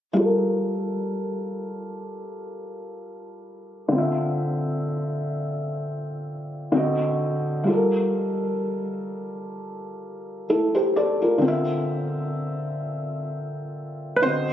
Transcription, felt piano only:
0.13 G3 F4
0.20 A4 A#4
3.88 D3 C4
3.95 F4 E5
6.72 D3 C4 F#4
6.77 D#5
7.64 G3 F4
7.70 A4 A#4
10.50 E4 A4
10.75 G4 C5
10.96 A4 D5
11.22 F4 A#4
11.38 D3 C4
11.45 F4 E5
14.22 D3 C4 F#4
14.27 D#5

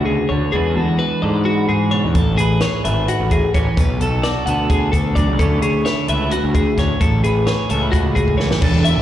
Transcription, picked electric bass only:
Already playing: D2
0.30 D2
0.53 E2
0.77 E2
1.23 G#2
1.69 G#2
2.05 E2
2.15 A1
2.38 A1
2.85 G#1
3.20 A1
3.55 A1
3.78 B1
4.00 B1
4.47 D2
4.93 D2
5.28 C#2
5.40 D2
5.62 D2
6.09 C#2
6.44 D2
6.78 D2
7.01 A1
7.25 A1
7.71 C#2
8.16 C#2
8.51 F#1
8.63 E1
8.96 A1

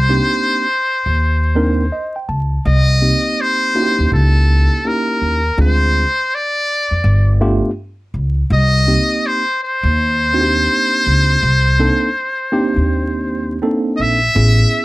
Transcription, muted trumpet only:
Already playing: C5
2.67 D#5
3.41 C5
4.14 A4
4.87 A#4
5.61 C5
6.35 D5
8.53 D#5
9.26 C5
9.63 C5
13.96 D#5
14.01 E5

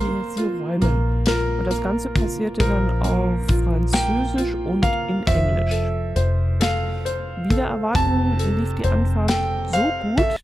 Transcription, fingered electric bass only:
Already playing: A#1
0.82 A#1
2.60 A#1
3.49 A#1
5.28 F1
6.16 F1
7.95 F1
8.84 F1

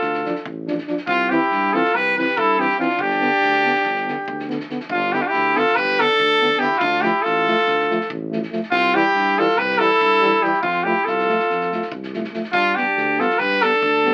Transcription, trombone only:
0.25 D4
0.68 D4
0.88 D4
1.30 C4
1.73 C4
2.18 C4
2.58 C4
2.78 C4
3.20 B3
3.64 B3
4.06 B3
4.48 B3
4.70 B3
5.13 B3
5.54 B3
5.99 B3
6.41 B3
6.58 B3
7.01 A3
7.46 A3
7.90 A3
8.31 A3
8.52 A3
8.94 G3
9.37 G3
9.80 G3
10.21 G3
10.41 G3
10.85 A3
11.27 A3
11.71 A3
12.14 A3
12.33 A3
12.76 B3
13.18 B3
13.63 B3
14.04 B3

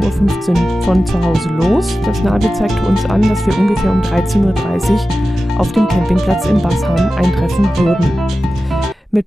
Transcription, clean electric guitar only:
Already playing: A4
0.28 G4
0.55 A#4
1.09 G4
1.35 A4
1.62 G4
2.43 F4
2.70 A4
3.23 A4
3.50 A#4
3.77 A4
4.56 G4
4.83 A#4
5.76 E4
5.89 F4
6.01 A#4
6.16 D5
6.29 F5
6.42 D5
6.55 F4
6.69 A#4
6.83 D5
6.96 E5
7.10 C5
7.24 A4
7.39 A#4
7.52 C5
7.65 D5
7.77 C5
7.86 E5
7.95 A4
8.04 G4
8.18 E4
8.71 E4
8.83 G4

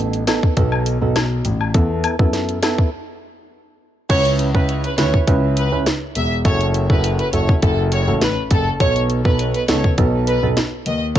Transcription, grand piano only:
Already playing: A1
0.57 B1
1.02 B1
1.45 A1
1.75 E2
2.19 F#2
4.10 C#2
4.98 D2
5.28 C#2
5.72 C#2
6.16 E1
6.45 F#1
7.33 F#1
7.63 F#1
8.08 A1
8.51 F#1
8.80 B1
9.69 C#2
9.98 B1
10.43 B1
10.86 D#2
11.16 E2

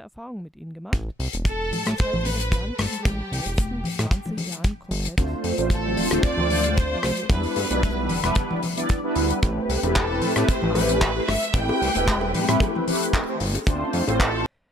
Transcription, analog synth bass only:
0.93 A1
1.19 C2
1.34 E1
1.73 A2
1.87 A2
2.00 A1
2.13 A1
2.79 G1
3.05 A1
3.32 C2
3.46 E1
3.85 A2
3.99 A2
4.91 G1
5.18 D2
5.44 F2
5.58 A1
5.97 D1
6.11 D1
6.23 D2
6.38 D2
7.03 C2
7.30 E2
7.56 G2
7.71 B1
8.09 E1
8.24 E1
9.16 D2
9.43 A1
9.69 C2
9.83 E1
10.22 A2
10.36 A2
10.49 A1
10.63 A1
11.28 G1
11.54 A1
11.81 C2
11.96 E1
12.34 A2
12.49 A2
13.41 G1
13.67 D2
13.94 F2
14.08 A1

